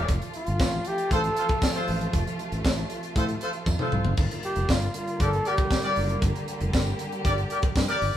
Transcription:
Already playing: F4
0.08 F1 C3 F3 A3, kick, closed hi-hat
0.22 closed hi-hat
0.34 F4, closed hi-hat
0.47 G1, closed hi-hat
0.60 A1, kick, snare, tambourine
0.72 closed hi-hat
0.85 G4, closed hi-hat
0.98 closed hi-hat
1.11 A1 F4 A4 C5, kick, closed hi-hat
1.24 closed hi-hat
1.37 F4 A4 C5, closed hi-hat
1.49 kick, closed hi-hat
1.62 kick, snare, tambourine
1.75 F4 A4 C5, closed hi-hat
1.88 A1, open hi-hat
2.01 closed hi-hat
2.13 F1, kick, closed hi-hat
2.27 closed hi-hat
2.39 closed hi-hat
2.52 A1, closed hi-hat
2.65 A1, kick, snare, tambourine
2.78 closed hi-hat
2.90 closed hi-hat
3.03 closed hi-hat
3.16 A2 F4 A4 C5, kick, closed hi-hat
3.29 closed hi-hat
3.41 F4 A4 C5, closed hi-hat
3.53 closed hi-hat
3.66 F2, kick, high tom, tambourine
3.79 F4 A4 C5, mid tom
3.92 C2, mid tom
4.05 F#1, floor tom
4.17 G1 D3 G3 A#3, kick, crash
4.31 closed hi-hat
4.43 G4, closed hi-hat
4.56 F1, closed hi-hat
4.69 G1 F4, kick, snare, tambourine
4.82 closed hi-hat
4.94 F4, closed hi-hat
5.07 closed hi-hat
5.20 G1 G4 A4 A#4 D5, kick, closed hi-hat
5.33 closed hi-hat
5.45 G4 A#4 D5, closed hi-hat
5.57 kick, closed hi-hat
5.71 kick, snare, tambourine
5.83 G4 A#4 D5, closed hi-hat
5.96 F#1, open hi-hat
6.09 closed hi-hat
6.22 G1 G4, kick, closed hi-hat
6.36 closed hi-hat
6.48 closed hi-hat
6.61 F1, closed hi-hat
6.73 G1, kick, snare, tambourine
6.87 closed hi-hat
6.99 closed hi-hat
7.12 closed hi-hat
7.25 G1 G4 A#4 D5, kick, closed hi-hat
7.38 closed hi-hat
7.50 G4 A#4 D5, closed hi-hat
7.62 kick, closed hi-hat
7.76 G2, kick, snare, tambourine
7.88 G4 A#4 D5, closed hi-hat
8.02 G1, open hi-hat

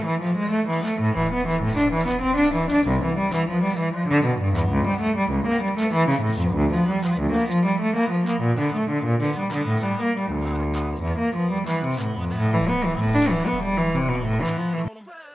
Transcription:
0.05 E3
0.21 F3
0.37 G#3
0.50 A3
0.68 E3
0.84 A3
1.01 A2
1.16 E3
1.33 B3
1.47 E3
1.62 A2
1.77 D4
1.92 E3
2.07 B3
2.22 C4
2.36 D4
2.54 E3
2.70 D4
2.87 C2
3.04 E3
3.18 G3
3.34 E3
3.49 F3
3.63 G3
3.78 E3
3.94 F3
4.08 D3
4.25 B2
4.41 G2
4.55 E2
4.70 C#2
4.86 G3
5.01 A3
5.17 G3
5.31 C#2
5.46 A#3
5.62 G3
5.78 A3
5.93 E3
6.09 C#3
6.22 A2
6.38 F2
6.54 D2
6.73 F3
6.89 G3
7.04 F3
7.20 D2
7.32 A#3
7.50 F3
7.66 G3
7.81 A3
7.96 A#3
8.10 F3
8.27 A#3
8.42 A#2
8.59 D3
8.75 A3
8.90 D3
9.04 A#2
9.22 D3
9.38 G3
9.54 D3
9.67 A2
9.84 G3
10.02 A#3
10.18 G3
10.33 D2
11.02 E2
11.19 A#3
11.35 F3
11.51 G3
11.68 E3
11.85 C3
12.01 A2
12.18 F2
12.36 A2
12.53 E3
12.69 B3
12.85 E3
12.98 A2
13.14 D4
13.30 E3
13.47 B3
13.63 G3
13.78 E3
13.94 C3
14.09 B2
14.25 A2
14.42 E3
14.57 F3
14.73 E3

